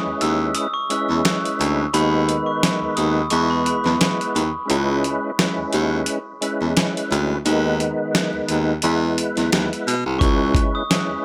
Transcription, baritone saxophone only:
0.06 D#2
0.22 D#2
1.09 E2
1.59 D2
1.94 D#2
2.82 D#2
2.97 D#2
3.32 E2
3.85 E2
4.35 D#2
4.70 C#2
5.58 D#2
5.73 D#2
6.61 E2
7.11 D2
7.46 D#2
8.34 D#2
8.49 D#2
8.84 E2
9.37 E2
9.53 D#2
9.87 B2
10.06 C2
10.21 C#2
11.09 D#2

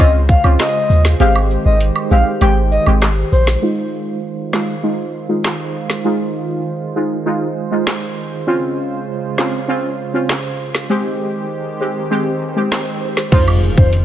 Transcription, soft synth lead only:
0.00 D#5
0.29 F5
0.59 D#5
1.20 F5
1.66 D#5
2.11 F5
2.41 G5
2.71 D#5
3.32 C5
13.32 C5
13.78 C5

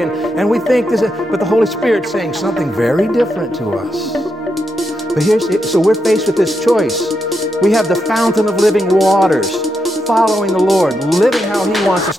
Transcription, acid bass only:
0.03 D#4
0.24 F4
0.35 D#4
0.56 F4
0.66 D#4
0.87 F4
0.98 D#4
1.19 F4
1.30 D#4
1.51 F4
1.61 D#4
1.82 F4
1.93 D#4
2.14 F4
2.25 D#4
2.46 F4
2.56 D#4
2.77 F4
2.88 D#4
3.09 F4
3.20 D#4
3.41 F4
3.51 D#4
3.73 F4
3.83 D#4
3.94 F4
4.04 A#3
4.15 C#4
4.25 F#4
4.46 F#4
4.57 D#4
4.78 F4
4.89 D#4
5.10 F4
5.20 D#4
5.42 F4
5.52 D#4
5.73 F4
5.84 D#4
6.05 F4
6.16 D#4
6.37 F4
6.47 D#4
6.68 F4
6.79 D#4
7.00 F4
7.11 D#4
7.32 F4
7.42 D#4
7.63 F4
7.74 D#4
7.95 F4
8.06 D#4
8.27 F4
8.37 D#4
8.58 F4
8.69 D#4
8.90 F4
9.01 D#4
9.22 F4
9.32 D#4
9.54 F4
9.64 D#4
9.85 F4
9.96 D#4
10.17 F4
10.28 D#4
10.49 F4
10.59 D#4
10.70 F4
10.80 F#4
10.91 A#3
11.12 F#4
11.23 D#4
11.33 D#4
11.54 F4
11.65 D#4
11.86 F4
11.96 D#4

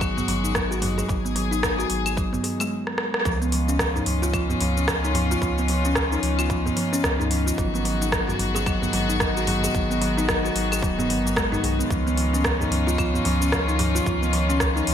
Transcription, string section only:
Already playing: D#3 G#3 B3 F#4
1.09 G#4
3.26 D#3 B3 C#4 F4
7.57 G#3 B3 F#4
11.90 C#4 F4

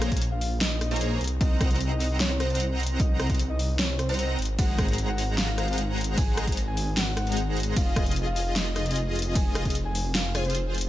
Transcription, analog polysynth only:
0.12 A#3 G#4 C5 C#5 A#5
0.91 A#3 G#4 C5 C#5 A#5
1.41 C4 C5 D#5 F#5 A#5
1.71 C4 C5 D#5 F#5 A#5
2.50 C4 C5 D#5 F#5 A#5
3.30 C4 C5 D#5 F#5 A#5
4.09 C4 C5 D#5 F#5 A#5
4.59 G#3 G#4 C5 F#5 A#5
4.89 G#3 G#4 C5 F#5 A#5
5.68 G#3 G#4 C5 F#5 A#5
6.47 G#3 G#4 C5 F#5 A#5
7.27 G#3 G#4 C5 F#5 A#5
7.76 F4 G#4 D#5
8.06 F4 G#4 D#5
8.86 F4 G#4 D#5
9.65 F4 G#4 D#5
10.35 F4 G#4 G#5
10.45 F4 G#4 C5

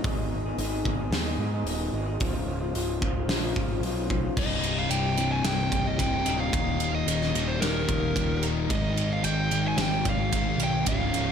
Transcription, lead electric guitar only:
4.39 D#5
4.79 F5
4.91 G5
5.32 G#5
5.46 G5
5.87 D#5
5.99 G5
6.40 F5
6.95 D#5
7.48 C5
7.60 A#4
8.71 D#5
9.13 F5
9.24 G5
9.68 G#5
9.81 G5
10.09 F5
10.64 G5
10.88 F5

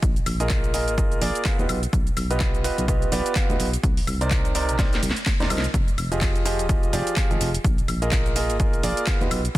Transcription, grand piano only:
0.40 A#3 F4 G#4 A#4 D#5
0.74 A#3 F4 G#4 A#4 D#5
0.98 A#3 F4 G#4 A#4 D#5
1.22 A#3 F4 G#4 A#4 D5
1.45 B3 F4
1.59 B3 F4 G4 B4 D#5
2.31 B3 F4 G4 B4 D#5
2.64 B3 F4 G4 B4 D#5
2.88 B3 F4 G4 B4 D#5
3.12 B3 F4 G4 B4 D5
3.50 B3 F4 G4 B4 D#5
4.21 C3 D#4 A#4 C5 D5
4.55 C3 D#4 A#4 C5 D5
4.79 C3 D#4 A#4 C5 D5
5.40 C3 D#4 A#4 C5 D5
5.50 F3 D#4 A#4 C5 D#5
6.12 F3 F4 G4 G#4 D#5
6.45 F3 F4 G4 G#4 D#5
6.69 F3 F4 G4 G#4 D#5
6.93 F3 F4 G4 G#4 D5
7.30 F3 F4 G4 G#4 D#5
8.02 A#3 F4 G#4 A#4 D#5
8.36 A#3 F4 G#4 A#4 D#5
8.60 A#3 F4 G#4 A#4 D#5
8.84 A#3 F4 G#4 A#4 D5
9.07 F4
9.21 B3 F4 G4 B4 D#5

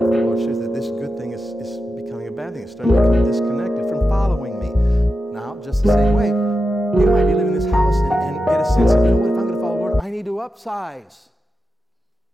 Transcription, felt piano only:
Already playing: A#3 F4 G#4 C5
0.01 C#5
2.83 A#3 F4
2.89 G#4 C5
2.94 C#5 D#5
5.84 G#3 G#4 C5
5.89 D#5 F5
6.93 F#3 F#4
7.00 G#4 A#4
7.07 F5
7.73 A#5
8.11 F#5
8.47 D#5
8.76 A#3 F4
8.81 G#4 C5
8.87 C#5 D#5

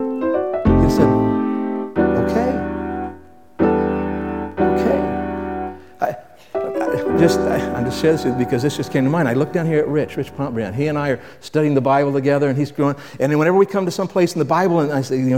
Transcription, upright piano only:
Already playing: C4 A4
0.21 E4 C5
0.34 F#4 D5
0.53 E5
0.65 A3 C4 D#4 G4
0.97 A3 C4 D#4 G4
1.96 E2 G3 B3 D4 F#4
3.59 E2 G3 B3 D4 A4
4.57 E2 G3 B3 D4 F#4
6.55 G4 E5
6.74 E4 C#5
6.86 D4 B4
7.06 B3 G4
7.10 E2
7.14 G3 B3
7.22 D4
7.26 F#4

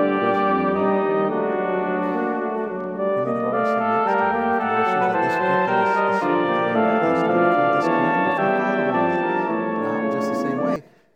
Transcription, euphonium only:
Already playing: D3
0.21 G3
1.29 A3
1.57 F#3
1.86 F#3
2.14 A#3
2.41 A3
2.70 F#3
2.97 G3
3.25 A#3
3.52 A3
4.06 G3
4.32 A#3
4.59 A3
4.85 F#3
5.13 E3
5.40 F#3
5.67 G3
5.94 G3
6.21 F3
6.74 A3
7.01 E3
7.28 F3
7.56 D3
7.83 E3
8.24 F#3
8.37 G3
8.65 G3
8.93 F3
9.47 E3
9.75 D3
10.02 C#3
10.57 D3

